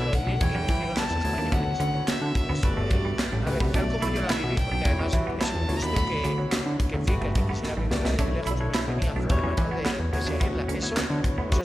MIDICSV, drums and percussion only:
0, 0, Header, 1, 2, 480
1, 0, Start_track
1, 0, Tempo, 555556
1, 1312, Time_signature, 4, 2, 24, 8
1, 10031, End_track
2, 0, Start_track
2, 0, Title_t, "Drums"
2, 113, Note_on_c, 9, 36, 89
2, 118, Note_on_c, 9, 42, 68
2, 199, Note_off_c, 9, 36, 0
2, 204, Note_off_c, 9, 42, 0
2, 352, Note_on_c, 9, 42, 82
2, 354, Note_on_c, 9, 36, 116
2, 438, Note_off_c, 9, 42, 0
2, 441, Note_off_c, 9, 36, 0
2, 591, Note_on_c, 9, 42, 77
2, 594, Note_on_c, 9, 36, 89
2, 678, Note_off_c, 9, 42, 0
2, 681, Note_off_c, 9, 36, 0
2, 837, Note_on_c, 9, 38, 101
2, 837, Note_on_c, 9, 39, 80
2, 838, Note_on_c, 9, 42, 79
2, 924, Note_off_c, 9, 38, 0
2, 924, Note_off_c, 9, 39, 0
2, 924, Note_off_c, 9, 42, 0
2, 1077, Note_on_c, 9, 46, 60
2, 1164, Note_off_c, 9, 46, 0
2, 1315, Note_on_c, 9, 36, 97
2, 1315, Note_on_c, 9, 42, 94
2, 1401, Note_off_c, 9, 36, 0
2, 1402, Note_off_c, 9, 42, 0
2, 1558, Note_on_c, 9, 42, 66
2, 1645, Note_off_c, 9, 42, 0
2, 1792, Note_on_c, 9, 42, 109
2, 1799, Note_on_c, 9, 38, 125
2, 1799, Note_on_c, 9, 39, 99
2, 1879, Note_off_c, 9, 42, 0
2, 1885, Note_off_c, 9, 38, 0
2, 1885, Note_off_c, 9, 39, 0
2, 2033, Note_on_c, 9, 36, 84
2, 2038, Note_on_c, 9, 42, 70
2, 2119, Note_off_c, 9, 36, 0
2, 2125, Note_off_c, 9, 42, 0
2, 2271, Note_on_c, 9, 42, 83
2, 2274, Note_on_c, 9, 36, 108
2, 2358, Note_off_c, 9, 42, 0
2, 2361, Note_off_c, 9, 36, 0
2, 2511, Note_on_c, 9, 42, 77
2, 2514, Note_on_c, 9, 36, 86
2, 2597, Note_off_c, 9, 42, 0
2, 2600, Note_off_c, 9, 36, 0
2, 2757, Note_on_c, 9, 38, 105
2, 2757, Note_on_c, 9, 39, 81
2, 2757, Note_on_c, 9, 42, 76
2, 2843, Note_off_c, 9, 38, 0
2, 2843, Note_off_c, 9, 39, 0
2, 2844, Note_off_c, 9, 42, 0
2, 2997, Note_on_c, 9, 46, 59
2, 3084, Note_off_c, 9, 46, 0
2, 3114, Note_on_c, 9, 36, 94
2, 3200, Note_off_c, 9, 36, 0
2, 3233, Note_on_c, 9, 36, 100
2, 3234, Note_on_c, 9, 42, 88
2, 3320, Note_off_c, 9, 36, 0
2, 3320, Note_off_c, 9, 42, 0
2, 3477, Note_on_c, 9, 42, 67
2, 3563, Note_off_c, 9, 42, 0
2, 3593, Note_on_c, 9, 42, 49
2, 3679, Note_off_c, 9, 42, 0
2, 3711, Note_on_c, 9, 42, 105
2, 3717, Note_on_c, 9, 38, 124
2, 3717, Note_on_c, 9, 39, 95
2, 3797, Note_off_c, 9, 42, 0
2, 3804, Note_off_c, 9, 38, 0
2, 3804, Note_off_c, 9, 39, 0
2, 3952, Note_on_c, 9, 36, 92
2, 3955, Note_on_c, 9, 42, 71
2, 4038, Note_off_c, 9, 36, 0
2, 4042, Note_off_c, 9, 42, 0
2, 4191, Note_on_c, 9, 42, 83
2, 4193, Note_on_c, 9, 36, 113
2, 4277, Note_off_c, 9, 42, 0
2, 4280, Note_off_c, 9, 36, 0
2, 4429, Note_on_c, 9, 42, 69
2, 4433, Note_on_c, 9, 36, 91
2, 4515, Note_off_c, 9, 42, 0
2, 4520, Note_off_c, 9, 36, 0
2, 4677, Note_on_c, 9, 38, 106
2, 4677, Note_on_c, 9, 39, 82
2, 4677, Note_on_c, 9, 42, 79
2, 4763, Note_off_c, 9, 38, 0
2, 4763, Note_off_c, 9, 39, 0
2, 4764, Note_off_c, 9, 42, 0
2, 4917, Note_on_c, 9, 46, 65
2, 5003, Note_off_c, 9, 46, 0
2, 5153, Note_on_c, 9, 42, 94
2, 5154, Note_on_c, 9, 36, 107
2, 5239, Note_off_c, 9, 42, 0
2, 5240, Note_off_c, 9, 36, 0
2, 5396, Note_on_c, 9, 42, 59
2, 5482, Note_off_c, 9, 42, 0
2, 5630, Note_on_c, 9, 42, 105
2, 5637, Note_on_c, 9, 38, 114
2, 5637, Note_on_c, 9, 39, 107
2, 5717, Note_off_c, 9, 42, 0
2, 5723, Note_off_c, 9, 38, 0
2, 5723, Note_off_c, 9, 39, 0
2, 5873, Note_on_c, 9, 36, 90
2, 5877, Note_on_c, 9, 42, 67
2, 5960, Note_off_c, 9, 36, 0
2, 5964, Note_off_c, 9, 42, 0
2, 6111, Note_on_c, 9, 42, 79
2, 6115, Note_on_c, 9, 36, 106
2, 6198, Note_off_c, 9, 42, 0
2, 6201, Note_off_c, 9, 36, 0
2, 6352, Note_on_c, 9, 42, 77
2, 6355, Note_on_c, 9, 36, 92
2, 6439, Note_off_c, 9, 42, 0
2, 6441, Note_off_c, 9, 36, 0
2, 6597, Note_on_c, 9, 38, 54
2, 6684, Note_off_c, 9, 38, 0
2, 6838, Note_on_c, 9, 38, 88
2, 6924, Note_off_c, 9, 38, 0
2, 6958, Note_on_c, 9, 38, 87
2, 7044, Note_off_c, 9, 38, 0
2, 7073, Note_on_c, 9, 42, 95
2, 7074, Note_on_c, 9, 36, 102
2, 7160, Note_off_c, 9, 42, 0
2, 7161, Note_off_c, 9, 36, 0
2, 7316, Note_on_c, 9, 42, 67
2, 7402, Note_off_c, 9, 42, 0
2, 7550, Note_on_c, 9, 42, 101
2, 7556, Note_on_c, 9, 38, 121
2, 7556, Note_on_c, 9, 39, 105
2, 7636, Note_off_c, 9, 42, 0
2, 7643, Note_off_c, 9, 38, 0
2, 7643, Note_off_c, 9, 39, 0
2, 7793, Note_on_c, 9, 36, 82
2, 7796, Note_on_c, 9, 42, 70
2, 7879, Note_off_c, 9, 36, 0
2, 7882, Note_off_c, 9, 42, 0
2, 8031, Note_on_c, 9, 42, 78
2, 8035, Note_on_c, 9, 36, 114
2, 8118, Note_off_c, 9, 42, 0
2, 8121, Note_off_c, 9, 36, 0
2, 8271, Note_on_c, 9, 42, 75
2, 8275, Note_on_c, 9, 36, 91
2, 8357, Note_off_c, 9, 42, 0
2, 8361, Note_off_c, 9, 36, 0
2, 8517, Note_on_c, 9, 38, 108
2, 8517, Note_on_c, 9, 39, 83
2, 8517, Note_on_c, 9, 42, 80
2, 8603, Note_off_c, 9, 38, 0
2, 8603, Note_off_c, 9, 39, 0
2, 8604, Note_off_c, 9, 42, 0
2, 8755, Note_on_c, 9, 46, 60
2, 8842, Note_off_c, 9, 46, 0
2, 8994, Note_on_c, 9, 36, 99
2, 8994, Note_on_c, 9, 42, 92
2, 9080, Note_off_c, 9, 42, 0
2, 9081, Note_off_c, 9, 36, 0
2, 9237, Note_on_c, 9, 42, 65
2, 9324, Note_off_c, 9, 42, 0
2, 9472, Note_on_c, 9, 42, 102
2, 9479, Note_on_c, 9, 38, 114
2, 9479, Note_on_c, 9, 39, 101
2, 9559, Note_off_c, 9, 42, 0
2, 9565, Note_off_c, 9, 38, 0
2, 9565, Note_off_c, 9, 39, 0
2, 9713, Note_on_c, 9, 36, 85
2, 9717, Note_on_c, 9, 42, 66
2, 9800, Note_off_c, 9, 36, 0
2, 9803, Note_off_c, 9, 42, 0
2, 9952, Note_on_c, 9, 42, 80
2, 9955, Note_on_c, 9, 36, 110
2, 10031, Note_off_c, 9, 36, 0
2, 10031, Note_off_c, 9, 42, 0
2, 10031, End_track
0, 0, End_of_file